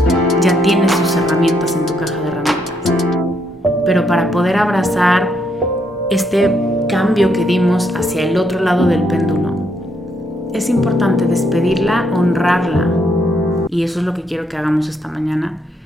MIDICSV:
0, 0, Header, 1, 4, 480
1, 0, Start_track
1, 0, Tempo, 789474
1, 60, Time_signature, 4, 2, 24, 8
1, 8313, End_track
2, 0, Start_track
2, 0, Title_t, "French horn section"
2, 0, Program_c, 0, 60
2, 0, Note_on_c, 0, 64, 93
2, 0, Note_on_c, 0, 69, 79
2, 63, Note_on_c, 0, 53, 89
2, 63, Note_on_c, 0, 67, 99
2, 1957, Note_off_c, 0, 64, 0
2, 1958, Note_off_c, 0, 69, 0
2, 1962, Note_off_c, 0, 53, 0
2, 1962, Note_off_c, 0, 67, 0
2, 5820, Note_on_c, 0, 58, 68
2, 5820, Note_on_c, 0, 60, 71
2, 5820, Note_on_c, 0, 62, 69
2, 5821, Note_on_c, 0, 52, 71
2, 5821, Note_on_c, 0, 69, 81
2, 7721, Note_off_c, 0, 52, 0
2, 7721, Note_off_c, 0, 58, 0
2, 7721, Note_off_c, 0, 60, 0
2, 7721, Note_off_c, 0, 62, 0
2, 7721, Note_off_c, 0, 69, 0
2, 7742, Note_on_c, 0, 52, 77
2, 7742, Note_on_c, 0, 64, 70
2, 7743, Note_on_c, 0, 57, 66
2, 7743, Note_on_c, 0, 67, 84
2, 8313, Note_off_c, 0, 52, 0
2, 8313, Note_off_c, 0, 57, 0
2, 8313, Note_off_c, 0, 64, 0
2, 8313, Note_off_c, 0, 67, 0
2, 8313, End_track
3, 0, Start_track
3, 0, Title_t, "Grand piano"
3, 0, Program_c, 1, 0
3, 0, Control_c, 1, 64, 127
3, 35, Note_on_c, 1, 53, 77
3, 50, Note_on_c, 1, 60, 67
3, 64, Note_on_c, 1, 64, 73
3, 67, Control_c, 1, 64, 0
3, 79, Note_on_c, 1, 67, 74
3, 94, Note_on_c, 1, 69, 85
3, 178, Control_c, 1, 64, 127
3, 1703, Note_off_c, 1, 53, 0
3, 1710, Note_off_c, 1, 60, 0
3, 1718, Note_off_c, 1, 64, 0
3, 1725, Note_off_c, 1, 67, 0
3, 1731, Note_on_c, 1, 53, 57
3, 1733, Note_off_c, 1, 69, 0
3, 1738, Note_on_c, 1, 60, 51
3, 1746, Note_on_c, 1, 64, 55
3, 1752, Note_on_c, 1, 67, 51
3, 1761, Note_on_c, 1, 69, 62
3, 1975, Note_off_c, 1, 53, 0
3, 1979, Note_off_c, 1, 60, 0
3, 1983, Note_off_c, 1, 64, 0
3, 1986, Note_off_c, 1, 67, 0
3, 1988, Control_c, 1, 64, 0
3, 1990, Note_off_c, 1, 69, 0
3, 2082, Control_c, 1, 64, 127
3, 2217, Note_on_c, 1, 74, 116
3, 2221, Note_on_c, 1, 46, 55
3, 2225, Note_on_c, 1, 50, 45
3, 2229, Note_on_c, 1, 57, 56
3, 2540, Note_off_c, 1, 46, 0
3, 2542, Note_off_c, 1, 50, 0
3, 2544, Note_off_c, 1, 57, 0
3, 2914, Note_off_c, 1, 74, 0
3, 2936, Note_on_c, 1, 70, 88
3, 3415, Note_on_c, 1, 72, 86
3, 3432, Note_off_c, 1, 70, 0
3, 3894, Note_on_c, 1, 74, 90
3, 3901, Note_on_c, 1, 46, 52
3, 3905, Note_on_c, 1, 50, 49
3, 3908, Note_on_c, 1, 58, 58
3, 3912, Note_off_c, 1, 72, 0
3, 4374, Note_on_c, 1, 70, 81
3, 4392, Note_off_c, 1, 74, 0
3, 4854, Note_on_c, 1, 69, 84
3, 4871, Note_off_c, 1, 70, 0
3, 5316, Note_off_c, 1, 46, 0
3, 5318, Note_off_c, 1, 50, 0
3, 5320, Note_off_c, 1, 58, 0
3, 5336, Note_on_c, 1, 67, 68
3, 5342, Note_on_c, 1, 43, 51
3, 5345, Note_on_c, 1, 53, 47
3, 5348, Control_c, 1, 64, 0
3, 5349, Note_on_c, 1, 59, 57
3, 5352, Note_off_c, 1, 69, 0
3, 5437, Control_c, 1, 64, 127
3, 5660, Note_off_c, 1, 43, 0
3, 5662, Note_off_c, 1, 53, 0
3, 5664, Note_off_c, 1, 59, 0
3, 5673, Note_off_c, 1, 67, 0
3, 5828, Control_c, 1, 64, 0
3, 5932, Control_c, 1, 64, 127
3, 6541, Note_on_c, 1, 48, 52
3, 6546, Note_on_c, 1, 52, 50
3, 6548, Note_on_c, 1, 58, 58
3, 7716, Note_off_c, 1, 48, 0
3, 7718, Note_off_c, 1, 52, 0
3, 7720, Note_off_c, 1, 58, 0
3, 7741, Note_on_c, 1, 41, 53
3, 7745, Note_on_c, 1, 52, 47
3, 7747, Control_c, 1, 64, 0
3, 7750, Note_on_c, 1, 57, 55
3, 7852, Control_c, 1, 64, 127
3, 8313, Note_off_c, 1, 41, 0
3, 8313, Note_off_c, 1, 52, 0
3, 8313, Note_off_c, 1, 57, 0
3, 8313, End_track
4, 0, Start_track
4, 0, Title_t, "Drums"
4, 60, Note_on_c, 9, 42, 80
4, 121, Note_off_c, 9, 42, 0
4, 182, Note_on_c, 9, 42, 60
4, 243, Note_off_c, 9, 42, 0
4, 299, Note_on_c, 9, 42, 70
4, 360, Note_off_c, 9, 42, 0
4, 420, Note_on_c, 9, 42, 52
4, 481, Note_off_c, 9, 42, 0
4, 540, Note_on_c, 9, 42, 68
4, 547, Note_on_c, 9, 39, 102
4, 601, Note_off_c, 9, 42, 0
4, 607, Note_off_c, 9, 39, 0
4, 660, Note_on_c, 9, 42, 76
4, 721, Note_off_c, 9, 42, 0
4, 781, Note_on_c, 9, 42, 57
4, 842, Note_off_c, 9, 42, 0
4, 899, Note_on_c, 9, 42, 60
4, 960, Note_off_c, 9, 42, 0
4, 1021, Note_on_c, 9, 42, 60
4, 1082, Note_off_c, 9, 42, 0
4, 1140, Note_on_c, 9, 42, 52
4, 1201, Note_off_c, 9, 42, 0
4, 1258, Note_on_c, 9, 42, 70
4, 1319, Note_off_c, 9, 42, 0
4, 1500, Note_on_c, 9, 42, 71
4, 1504, Note_on_c, 9, 39, 116
4, 1560, Note_off_c, 9, 42, 0
4, 1564, Note_off_c, 9, 39, 0
4, 1620, Note_on_c, 9, 42, 53
4, 1681, Note_off_c, 9, 42, 0
4, 1738, Note_on_c, 9, 46, 82
4, 1740, Note_on_c, 9, 42, 77
4, 1798, Note_off_c, 9, 46, 0
4, 1800, Note_off_c, 9, 42, 0
4, 1820, Note_on_c, 9, 42, 60
4, 1880, Note_off_c, 9, 42, 0
4, 1899, Note_on_c, 9, 42, 44
4, 1960, Note_off_c, 9, 42, 0
4, 8313, End_track
0, 0, End_of_file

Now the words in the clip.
Ya tienes sus herramientas en tu caja de herramientas. Pero para poder abrazar este cambio que dimos hacia el otro lado del péndulo, es importante despedirla, honrarla. Y eso es lo que quiero que hagamos esta mañana.